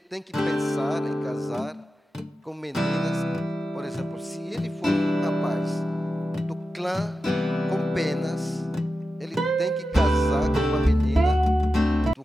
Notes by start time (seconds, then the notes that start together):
0.34 D3 A3 C4
0.38 G4
1.54 D3 A3
2.15 D3 A3
2.75 C3 E3 G3 B3 E4
3.35 C3 E3
3.94 C3 E3
4.54 C3 E3
4.84 E3 G3 D4 E4
4.89 B2
6.34 B2 E3
6.95 B2 E3
7.24 E3 G3 B3 E4
7.29 C3
8.74 C3 E3
9.34 C3 E3 C5
9.81 B4
9.94 D2 D3 A3 C4 G4 B4
10.42 C2
10.54 D3 A3 C4 G4 A4
10.84 D2 D3 A3
11.00 D3 A3
11.15 D2 F#4
11.30 D3 A3
11.43 D3 A3
11.60 D3 A3
11.74 D3 A3 C4
12.04 B1 D3 A3 E4